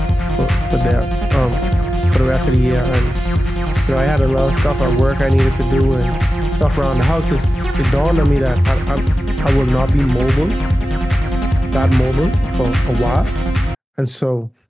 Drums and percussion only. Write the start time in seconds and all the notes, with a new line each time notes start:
0.09 kick, closed hi-hat
0.19 clap, closed hi-hat
0.30 open hi-hat
0.40 closed hi-hat
0.50 kick, clap, closed hi-hat
0.60 closed hi-hat
0.70 open hi-hat
0.81 closed hi-hat
0.91 kick, closed hi-hat
1.01 closed hi-hat
1.11 open hi-hat
1.21 closed hi-hat
1.32 kick, clap, closed hi-hat
1.42 closed hi-hat
1.52 open hi-hat
1.62 closed hi-hat
1.72 kick, closed hi-hat
1.83 closed hi-hat
1.93 open hi-hat
2.03 closed hi-hat
2.13 kick, clap, closed hi-hat
2.23 closed hi-hat
2.34 open hi-hat
2.44 closed hi-hat
2.54 kick, closed hi-hat
2.64 closed hi-hat
2.74 open hi-hat
2.85 closed hi-hat
2.95 kick, clap, closed hi-hat
3.05 closed hi-hat
3.15 open hi-hat
3.25 open hi-hat
3.36 kick, closed hi-hat
3.46 clap, closed hi-hat
3.56 open hi-hat
3.66 closed hi-hat
3.76 kick, clap, closed hi-hat
3.87 closed hi-hat
3.97 open hi-hat
4.07 closed hi-hat
4.17 kick, closed hi-hat
4.28 closed hi-hat
4.38 open hi-hat
4.48 closed hi-hat
4.58 kick, clap, closed hi-hat
4.68 closed hi-hat
4.79 open hi-hat
4.89 closed hi-hat
4.99 kick, closed hi-hat
5.09 closed hi-hat
5.19 open hi-hat
5.30 closed hi-hat
5.40 kick, clap, closed hi-hat
5.50 closed hi-hat
5.60 open hi-hat
5.70 closed hi-hat
5.81 kick, closed hi-hat
5.91 closed hi-hat
6.01 open hi-hat
6.11 closed hi-hat
6.21 kick, clap, closed hi-hat
6.32 closed hi-hat
6.42 open hi-hat
6.52 open hi-hat
6.62 kick, closed hi-hat
6.72 clap, closed hi-hat
6.83 open hi-hat
6.93 closed hi-hat
7.03 kick, clap, closed hi-hat
7.13 closed hi-hat
7.23 open hi-hat
7.34 closed hi-hat
7.44 kick, closed hi-hat
7.54 open hi-hat
7.64 open hi-hat
7.74 clap, closed hi-hat
7.85 kick, clap, closed hi-hat
7.95 closed hi-hat
8.05 open hi-hat
8.15 closed hi-hat
8.25 kick, closed hi-hat
8.36 closed hi-hat
8.46 open hi-hat
8.56 closed hi-hat
8.66 kick, clap, closed hi-hat
8.77 closed hi-hat
8.87 open hi-hat
8.97 closed hi-hat
9.07 kick, closed hi-hat
9.17 closed hi-hat
9.28 open hi-hat
9.38 closed hi-hat
9.48 kick, clap, closed hi-hat
9.58 closed hi-hat
9.68 open hi-hat
9.79 open hi-hat
9.89 kick, closed hi-hat
9.99 clap, closed hi-hat
10.09 open hi-hat
10.19 closed hi-hat
10.30 kick, clap, closed hi-hat
10.40 closed hi-hat
10.50 open hi-hat
10.60 closed hi-hat
10.70 kick, closed hi-hat
10.81 closed hi-hat
10.91 open hi-hat
11.01 closed hi-hat
11.11 kick, clap, closed hi-hat
11.21 closed hi-hat
11.32 open hi-hat
11.42 closed hi-hat
11.52 kick, closed hi-hat
11.62 closed hi-hat
11.72 open hi-hat
11.83 closed hi-hat
11.93 kick, clap, closed hi-hat
12.03 closed hi-hat
12.13 open hi-hat
12.23 closed hi-hat
12.34 kick, closed hi-hat
12.44 closed hi-hat
12.54 open hi-hat
12.64 closed hi-hat
12.74 kick, clap, closed hi-hat
12.85 closed hi-hat
12.95 open hi-hat
13.05 open hi-hat
13.15 kick, closed hi-hat
13.25 clap, closed hi-hat
13.36 open hi-hat
13.46 closed hi-hat
13.56 kick, clap, closed hi-hat
13.66 closed hi-hat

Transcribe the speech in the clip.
for for that um for the rest of the year. And you know, I had a lot of stuff at work I needed to do and stuff around the house because it dawned on me that I, I I will not be mobile, that mobile for a while, and so